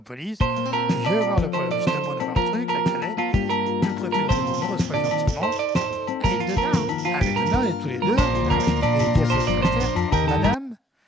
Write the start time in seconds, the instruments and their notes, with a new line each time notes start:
0.40 steel-string acoustic guitar A#2 A#4, clean electric guitar C5, kick, closed hi-hat, low agogo
0.56 steel-string acoustic guitar A#3, closed hi-hat
0.65 steel-string acoustic guitar C4
0.73 steel-string acoustic guitar F4, clean electric guitar A#4, closed hi-hat, low agogo
0.89 steel-string acoustic guitar A#4, snare, closed hi-hat
1.05 steel-string acoustic guitar F4, clean electric guitar D5, closed hi-hat, low agogo
1.21 closed hi-hat, low agogo
1.37 steel-string acoustic guitar F3 A4, kick, closed hi-hat
1.53 steel-string acoustic guitar D#4, clean electric guitar C5, closed hi-hat, low agogo
1.70 steel-string acoustic guitar A4, clean electric guitar D5, closed hi-hat
1.87 steel-string acoustic guitar A4, clean electric guitar C5, snare, closed hi-hat, low agogo
2.03 steel-string acoustic guitar A4, closed hi-hat
2.20 steel-string acoustic guitar C4, closed hi-hat, low agogo
2.36 steel-string acoustic guitar F3 A#3 F4 A#4, clean electric guitar A#4, kick, closed hi-hat, low agogo
2.53 steel-string acoustic guitar F4, closed hi-hat
2.68 clean electric guitar A#4, steel-string acoustic guitar A#4, closed hi-hat, low agogo
2.86 steel-string acoustic guitar G4, snare, closed hi-hat
3.01 steel-string acoustic guitar A#4, closed hi-hat, low agogo
3.17 steel-string acoustic guitar A#3, clean electric guitar F4, closed hi-hat, low agogo
3.33 steel-string acoustic guitar G2 G3 A#3 F4, clean electric guitar G4, muted steel-string acoustic guitar stroke, kick, closed hi-hat
3.49 steel-string acoustic guitar A#3, clean electric guitar A#4, closed hi-hat, low agogo
3.66 steel-string acoustic guitar F4, closed hi-hat
3.82 steel-string acoustic guitar G4, snare, closed hi-hat, low agogo
3.90 steel-string acoustic guitar A#4
3.98 steel-string acoustic guitar F4, closed hi-hat
4.12 steel-string acoustic guitar G3, clean electric guitar A#4, closed hi-hat, low agogo
4.29 steel-string acoustic guitar A#2 F3 C4 F4, clean electric guitar C5, kick, closed hi-hat, low agogo, shekere
4.33 steel-string acoustic guitar A#4
4.40 shekere
4.47 steel-string acoustic guitar C4, closed hi-hat, shekere
4.54 shekere
4.62 steel-string acoustic guitar F4, closed hi-hat, low agogo, shekere
4.79 muted steel-string acoustic guitar stroke, snare, closed hi-hat, shekere
4.94 steel-string acoustic guitar D3, clean electric guitar D5, closed hi-hat, low agogo
5.04 shekere
5.11 steel-string acoustic guitar D#3, closed hi-hat, low agogo
5.27 steel-string acoustic guitar A4, muted steel-string acoustic guitar stroke, kick, closed hi-hat, shekere
5.43 steel-string acoustic guitar D#4, clean electric guitar C5, closed hi-hat, low agogo
5.52 shekere
5.59 clean electric guitar D5, closed hi-hat
5.68 shekere
5.75 steel-string acoustic guitar G4, clean electric guitar C5, snare, closed hi-hat, low agogo, shekere
5.84 steel-string acoustic guitar A4
5.92 steel-string acoustic guitar A4, closed hi-hat
6.07 steel-string acoustic guitar C4, closed hi-hat, low agogo
6.24 steel-string acoustic guitar F3 A#3 F4 A#4, clean electric guitar A#4, kick, closed hi-hat, low agogo, shekere
6.40 steel-string acoustic guitar F4, clean electric guitar F4, closed hi-hat
6.49 shekere
6.57 steel-string acoustic guitar A#4, clean electric guitar A#4, kick, closed hi-hat, low agogo, shekere
6.73 steel-string acoustic guitar D3, snare, closed hi-hat, shekere
6.83 shekere
6.89 steel-string acoustic guitar D#3, closed hi-hat, low agogo, shekere
6.98 shekere
7.05 steel-string acoustic guitar F3, clean electric guitar F4, closed hi-hat, low agogo
7.21 steel-string acoustic guitar G2 A#4, clean electric guitar G4, kick, closed hi-hat, shekere
7.36 steel-string acoustic guitar A#3, clean electric guitar A#4, closed hi-hat, low agogo
7.46 shekere
7.54 steel-string acoustic guitar D4, kick, closed hi-hat
7.63 steel-string acoustic guitar F4
7.71 steel-string acoustic guitar A#4
7.88 steel-string acoustic guitar F4
8.02 steel-string acoustic guitar G3, clean electric guitar A#4
8.18 fingered electric bass A#1, steel-string acoustic guitar A#2, clean electric guitar C5, transistor combo organ D5 A#5 C6, muted steel-string acoustic guitar stroke, kick, crash, low agogo, shekere
8.35 steel-string acoustic guitar F4, closed hi-hat
8.43 fingered electric bass D2, shekere
8.50 steel-string acoustic guitar F3, clean electric guitar A#4, kick, closed hi-hat, low agogo
8.60 shekere
8.67 fingered electric bass D2, steel-string acoustic guitar A#4, snare, closed hi-hat
8.76 shekere
8.82 fingered electric bass A#2, steel-string acoustic guitar A#2 D4, clean electric guitar D5, closed hi-hat, low agogo, shekere
8.92 shekere
8.99 steel-string acoustic guitar F4, closed hi-hat, low agogo, shekere
9.07 fingered electric bass A#2
9.15 steel-string acoustic guitar A#2 G4, kick, closed hi-hat
9.24 steel-string acoustic guitar A#4
9.30 fingered electric bass A#1, clean electric guitar C5, closed hi-hat, low agogo, shekere
9.40 shekere
9.47 fingered electric bass G1, steel-string acoustic guitar F3, clean electric guitar D5, closed hi-hat
9.62 steel-string acoustic guitar A#4, clean electric guitar C5, snare, closed hi-hat, low agogo
9.73 fingered electric bass A#1
9.80 steel-string acoustic guitar D4, closed hi-hat, shekere
9.95 fingered electric bass F2, steel-string acoustic guitar F4, closed hi-hat, low agogo, shekere
10.11 fingered electric bass D#2, steel-string acoustic guitar D#3 G4, clean electric guitar A#4, transistor combo organ D#5 G5, kick, closed hi-hat, low agogo, shekere
10.27 steel-string acoustic guitar D#4, clean electric guitar A4, closed hi-hat
10.37 fingered electric bass G2
10.42 steel-string acoustic guitar G3, clean electric guitar A#4, kick, closed hi-hat, low agogo